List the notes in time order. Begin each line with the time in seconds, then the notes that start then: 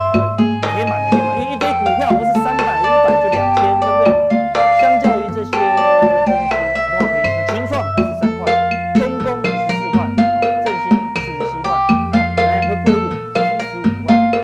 Already playing: E5 C6
0.13 G#2, high bongo, low bongo, high conga, claves
0.38 G#4, high conga
0.63 D#4 G#5, high bongo, high conga
0.87 high bongo, high conga, claves
1.12 C5, high bongo, high conga
1.37 F2, high bongo, high conga
1.61 A4 G5, high bongo, high conga, claves
1.85 F5, high bongo, high conga
2.09 D2 F5, high bongo, low bongo, high conga
2.34 A4 A5, high conga
2.59 high bongo, high conga, claves
2.84 D5, high bongo, high conga
3.08 high bongo, high conga
3.32 G1 G4, high bongo, high conga, claves
3.57 high bongo, high conga
3.81 D5, high bongo, high conga
4.05 D2, high bongo, low bongo, high conga, claves
4.30 F4, high conga
4.55 D4 F5, high bongo, high conga
4.79 high bongo, high conga, claves
5.04 A4, high bongo, high conga
5.28 G1, high bongo, high conga
5.53 G4 A5, high bongo, high conga, claves
5.77 D5, high bongo, high conga
6.02 C2, high bongo, low bongo, high conga
6.26 C5 G5, high conga
6.51 E5, high bongo, high conga, claves
6.75 E5, high bongo, high conga
7.00 high bongo, high conga
7.24 G2 C5, high bongo, high conga, claves
7.49 high bongo, high conga
7.73 E5, high bongo, high conga
7.97 F2, high bongo, low bongo, high conga, claves
8.22 A4, high conga
8.47 F4, cowbell, high conga
8.71 high conga, claves
8.95 A4, cowbell, high conga
9.20 A#1, cowbell, high conga
9.44 F4, cowbell, high conga, low conga, claves
9.69 A#4, high conga, low conga
9.93 G1, cowbell, high conga
10.17 F4, cowbell, high conga
10.42 cowbell, high conga, claves
10.66 A#4, cowbell, high conga
10.91 cowbell, high conga
11.15 C2 A#4, cowbell, claves
11.40 cowbell, high conga
11.64 G4, high conga
11.89 F2, cowbell, high conga, claves
12.13 F4, cowbell, high conga
12.37 F4, cowbell, high conga
12.62 high conga, claves
12.86 A4, cowbell, high conga
13.10 A#1, cowbell, high conga
13.35 F4, cowbell, high conga, low conga, claves
13.60 A#4, high conga
13.84 G1, cowbell, high conga
14.08 F4, cowbell, high conga
14.33 cowbell, high conga, claves